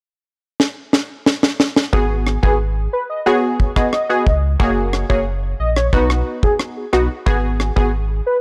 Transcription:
0.60 snare
0.93 snare
1.26 snare
1.43 snare
1.60 snare
1.76 snare
1.93 sub bass G#1, synth stab B3 F#4 G#4, soft synth lead G#4, kick
2.27 cross-stick
2.43 sub bass G#1, synth stab B3 F#4 G#4, soft synth lead G#4, kick
2.93 soft synth lead B4
3.10 soft synth lead D#5
3.26 synth stab B3 F#4 G#4, soft synth lead C#5
3.60 kick
3.76 synth stab B3 F#4 G#4, soft synth lead D#5, kick, cross-stick
3.93 soft synth lead D#5, cross-stick
4.10 synth stab B3 F#4 G#4
4.27 sub bass C#2, kick
4.60 sub bass F#1, synth stab A#3 F#4 G#4, soft synth lead C#5, kick
4.93 cross-stick
5.10 sub bass F#1, synth stab A#3 F#4 G#4, soft synth lead C#5, kick
5.60 sub bass A#1, soft synth lead D#5
5.76 soft synth lead C#5, cross-stick
5.93 sub bass B1, synth stab B3 D#4 F#4, soft synth lead B4, kick
6.10 cross-stick
6.43 soft synth lead G#4, kick
6.60 cross-stick
6.93 sub bass B1, synth stab B3 D#4 F#4, soft synth lead F#4, cross-stick
7.26 sub bass G#1, synth stab B3 F#4 G#4, soft synth lead G#4, kick
7.60 cross-stick
7.76 sub bass G#1, synth stab B3 F#4 G#4, soft synth lead G#4, kick
8.26 soft synth lead B4

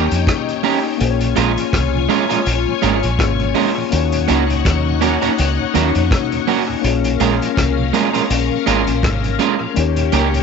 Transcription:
Already playing: tine electric piano A#3 C#4 D#4 G4 C#5, string machine D#4 C#5 G5
0.11 fingered electric bass F2, closed hi-hat
0.27 kick, cross-stick, closed hi-hat
0.48 closed hi-hat
0.63 clean electric guitar A#3 C#4 G4 A#4, open hi-hat
0.98 fingered electric bass A#1, tine electric piano A#3 C#4 F4, string machine F4 C#5 G#5, closed hi-hat
1.02 tine electric piano G#4 C5
1.10 tine electric piano C#5
1.20 tonewheel organ A#2 F3, closed hi-hat
1.36 fingered electric bass A#1, clean electric guitar G#3 C#4 F4 A#4, tonewheel organ G#3 A#3 C#4, closed hi-hat
1.57 tonewheel organ A#2 F3, closed hi-hat
1.73 fingered electric bass C2, kick, cross-stick, closed hi-hat
1.95 tonewheel organ A#2 F3
2.09 clean electric guitar G#3 C#4 F4 A#4, tonewheel organ G#3 A#3 C#4, closed hi-hat
2.29 tonewheel organ A#2 F3, clean electric guitar G#3 C#4 F4 A#4, closed hi-hat
2.46 fingered electric bass A#1, closed hi-hat
2.68 tonewheel organ A#2 F3
2.82 fingered electric bass G#1, clean electric guitar G#3 C#4 F4 A#4, tonewheel organ G#3 A#3 C#4, closed hi-hat
3.03 fingered electric bass A#1, tonewheel organ A#2 F3, closed hi-hat
3.18 fingered electric bass G#1, tine electric piano A#3 C#4 F4 G#4 C#5, kick, cross-stick, closed hi-hat
3.39 tonewheel organ A#2 F3, closed hi-hat
3.55 clean electric guitar G#3 C#4 F4 A#4, tonewheel organ G#3 A#3 C#4, open hi-hat
3.77 tonewheel organ A#2 F3
3.90 fingered electric bass D#2, tine electric piano A#3 C#4 D#4, string machine D#4 C#5 F#5, closed hi-hat
3.94 tine electric piano F#4 C#5
4.12 tonewheel organ D#2 A#2, closed hi-hat
4.28 fingered electric bass C#2, tonewheel organ F#3 C#4 D#4, clean electric guitar A#3 C#4 F#4 A#4, closed hi-hat
4.50 tonewheel organ D#2 A#2, closed hi-hat
4.65 fingered electric bass D#2, kick, cross-stick, closed hi-hat
4.87 tonewheel organ D#2 A#2
5.01 tonewheel organ F#3 C#4 D#4, clean electric guitar A#3 C#4 F#4 A#4, closed hi-hat
5.22 tonewheel organ D#2 A#2, clean electric guitar A#3 C#4 F#4 A#4, closed hi-hat
5.38 fingered electric bass C#2, closed hi-hat
5.59 tonewheel organ D#2 A#2
5.74 fingered electric bass D#2, tonewheel organ F#3 C#4 D#4, tine electric piano A#3 C#4 D#4 F#4 C#5, clean electric guitar A#3 C#4 F#4 A#4, closed hi-hat
5.95 tonewheel organ D#2 A#2, fingered electric bass F2, closed hi-hat
6.11 kick, cross-stick, closed hi-hat
6.32 tonewheel organ D#2 A#2, closed hi-hat
6.47 tonewheel organ F#3 C#4 D#4, clean electric guitar A#3 C#4 F#4 A#4, open hi-hat
6.68 tonewheel organ D#2 A#2
6.81 fingered electric bass A#1, tine electric piano A#3 C#4 F4, string machine C#4 A#4 F5, closed hi-hat
6.86 tine electric piano G#4 C#5
7.04 tonewheel organ A#2 F3, closed hi-hat
7.20 fingered electric bass A#1, clean electric guitar G#3 C#4 F4 A#4, tonewheel organ G#3 A#3 C#4, closed hi-hat
7.42 tonewheel organ A#2 F3, closed hi-hat
7.57 fingered electric bass C2, kick, cross-stick, closed hi-hat
7.78 tonewheel organ A#2 F3
7.93 clean electric guitar G#3 C#4 F4 A#4, tonewheel organ G#3 A#3 C#4, closed hi-hat
8.13 tonewheel organ A#2 F3, clean electric guitar G#3 C#4 F4 A#4, closed hi-hat
8.30 fingered electric bass A#1, closed hi-hat
8.51 tonewheel organ A#2 F3
8.66 fingered electric bass G#1, clean electric guitar G#3 C#4 F4 A#4, tonewheel organ G#3 A#3 C#4, closed hi-hat
8.87 fingered electric bass A#1, tonewheel organ A#2 F3, closed hi-hat
9.03 fingered electric bass G#1, kick, cross-stick, closed hi-hat
9.24 tonewheel organ A#2 F3, closed hi-hat
9.39 clean electric guitar G#3 C#4 F4 A#4, tonewheel organ G#3 A#3 C#4, closed hi-hat
9.60 tonewheel organ A#2 F3
9.74 fingered electric bass D#2, tine electric piano A#3 C#4 D#4, string machine A#3 G4 C#5, closed hi-hat
9.79 tine electric piano G4 C#5
9.96 tonewheel organ D#2 A#2, closed hi-hat
10.12 fingered electric bass C#2, tonewheel organ G3 C#4 D#4, clean electric guitar A#3 C#4 G4 A#4, closed hi-hat
10.34 tonewheel organ D#2 A#2, closed hi-hat

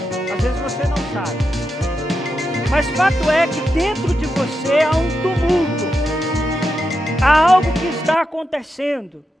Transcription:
Already playing: string quartet A#2 D#3 F#4 A#4
0.11 nylon-string guitar F#3, cello F#4, shaker
0.27 claves, shaker
0.39 string quartet D3, nylon-string guitar F3, cello F4, kick, open hi-hat, shaker
0.55 nylon-string guitar D3, shaker
0.67 nylon-string guitar C3, string quartet C4, shaker
0.83 kick, shaker
0.88 string quartet F4
0.96 cello D#4, snare, open hi-hat, shaker
1.11 nylon-string guitar A#2
1.24 nylon-string guitar A#2, cello D4, shaker
1.40 nylon-string guitar C3, kick, open hi-hat, shaker
1.47 shaker
1.52 nylon-string guitar A#2, open hi-hat, shaker
1.62 shaker
1.69 open hi-hat
1.81 nylon-string guitar F3, cello F4, kick, shaker
1.97 nylon-string guitar D3, shaker
2.09 nylon-string guitar C3, snare, open hi-hat, shaker
2.26 open hi-hat, claves
2.38 cello F4, claves, shaker
2.54 nylon-string guitar A#2, claves, shaker
2.66 nylon-string guitar A#2, cello A#4, kick, open hi-hat, shaker
2.82 nylon-string guitar C3, open hi-hat, shaker
2.94 nylon-string guitar A#2, cello C5, shaker
3.10 kick, claves, shaker
3.23 nylon-string guitar F3, snare, open hi-hat, shaker
3.39 nylon-string guitar D3
3.51 nylon-string guitar C3, snare, shaker
3.67 kick, open hi-hat, shaker
3.80 open hi-hat, shaker
3.95 nylon-string guitar A#2, open hi-hat, shaker
4.07 nylon-string guitar A#2, kick, shaker
4.24 nylon-string guitar C3, open hi-hat, shaker
4.26 shaker
4.32 shaker
4.34 nylon-string guitar A#2, snare, open hi-hat, shaker
4.37 shaker
4.52 open hi-hat
4.65 nylon-string guitar F3, shaker
4.80 nylon-string guitar D3, open hi-hat, claves, shaker
4.92 nylon-string guitar A#2, string quartet D#3, cello C4, kick, open hi-hat, shaker
5.09 shaker
5.36 nylon-string guitar G2, kick, shaker
5.48 nylon-string guitar G2, cello D4, snare, open hi-hat, shaker
5.65 nylon-string guitar A#2
5.72 string quartet G4
5.78 nylon-string guitar G2, shaker
5.93 kick, open hi-hat, shaker
6.04 nylon-string guitar D#3, cello D#4, open hi-hat, shaker
6.22 nylon-string guitar C3, open hi-hat, shaker
6.34 nylon-string guitar A#2, kick, shaker
6.50 shaker
6.62 snare, open hi-hat, shaker
6.78 nylon-string guitar G2, open hi-hat, claves
6.89 nylon-string guitar G2, cello A#3, claves, shaker
7.07 nylon-string guitar A#2, claves, shaker
7.19 nylon-string guitar A#2, kick, open hi-hat, shaker
7.31 string quartet F#4
7.35 string quartet A#3, open hi-hat, shaker
7.47 nylon-string guitar A#3, shaker
7.63 nylon-string guitar F#3, kick, open hi-hat, claves, shaker
7.76 nylon-string guitar D#3, snare, open hi-hat, shaker
7.92 open hi-hat, shaker
8.04 snare, shaker

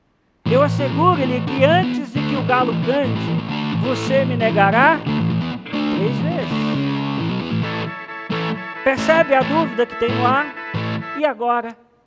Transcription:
0.46 distorted electric guitar A2 E3
0.58 distorted electric guitar A2 E3
0.79 distorted electric guitar B2 F#3
0.92 distorted electric guitar A2 E3
1.13 distorted electric guitar A2 E3
1.24 distorted electric guitar A2 E3
1.47 distorted electric guitar D3 A3
1.58 distorted electric guitar A2 E3
1.71 distorted electric guitar A2 E3
1.81 distorted electric guitar E3 B3
1.94 muted distorted electric guitar stroke
2.16 distorted electric guitar D3 A3 D4
2.37 distorted electric guitar A2 E3
2.49 distorted electric guitar C#3 G#3
2.60 distorted electric guitar A2 E3
2.71 distorted electric guitar A2 E3
2.83 distorted electric guitar E3 B3
2.93 muted distorted electric guitar stroke
3.04 distorted electric guitar A2 E3
3.15 distorted electric guitar A2 E3
3.26 distorted electric guitar A2 E3
3.38 distorted electric guitar A2 E3
3.48 distorted electric guitar D3 A3 D4
3.73 distorted electric guitar A2 E3
3.83 distorted electric guitar A2 E3 A3
4.07 distorted electric guitar A2 E3
4.17 distorted electric guitar A2 E3
4.40 distorted electric guitar B2 F#3
4.50 distorted electric guitar A2 E3
4.72 distorted electric guitar A2 E3
4.83 distorted electric guitar A2 E3
5.07 distorted electric guitar D3 A3
5.19 distorted electric guitar A2 E3
5.30 distorted electric guitar A2 E3
5.41 distorted electric guitar E3 B3
5.53 muted distorted electric guitar stroke
5.73 distorted electric guitar D3 A3 D4
5.96 distorted electric guitar A2 E3
6.06 distorted electric guitar C#3 G#3
6.19 distorted electric guitar A2 E3
6.30 distorted electric guitar A2 E3
6.40 distorted electric guitar E3 B3
6.51 distorted electric guitar D3 A3 D4
6.74 distorted electric guitar C#3 G#3 C#4
7.18 distorted electric guitar A2 E3
7.29 distorted electric guitar B2 F#3
7.40 distorted electric guitar E3 B3
7.51 distorted electric guitar A2 E3
7.62 distorted electric guitar A2 E3 A3, transistor combo organ E4 A4 C#5
7.86 transistor combo organ E4 A4 C#5
8.08 transistor combo organ E4 A4 C#5
8.30 distorted electric guitar A2 E3 A3, transistor combo organ E4 A4 C#5
8.55 transistor combo organ E4 A4 C#5
8.74 transistor combo organ E4 A4 B4
8.98 distorted electric guitar A2 E3 A3, transistor combo organ E4 A4 E5
9.20 transistor combo organ E4 A4 B4
9.41 distorted electric guitar A2 E3 A3, transistor combo organ E4 A4 C#5
9.63 transistor combo organ E4 A4 C#5
9.90 transistor combo organ E4 A4 E5
10.08 distorted electric guitar A2 E3 A3, transistor combo organ E4 A4 C#5
10.33 transistor combo organ E4 A4 B4
10.56 transistor combo organ E4 A4 B4
10.74 distorted electric guitar A2 E3 A3
10.80 transistor combo organ E4 A4 C#5
11.02 transistor combo organ E4 A4 E5

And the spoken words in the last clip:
Eu asseguro-lhe que antes de que o galo cante, você me negará três vezes. Percebe a dúvida que tem no ar? E agora?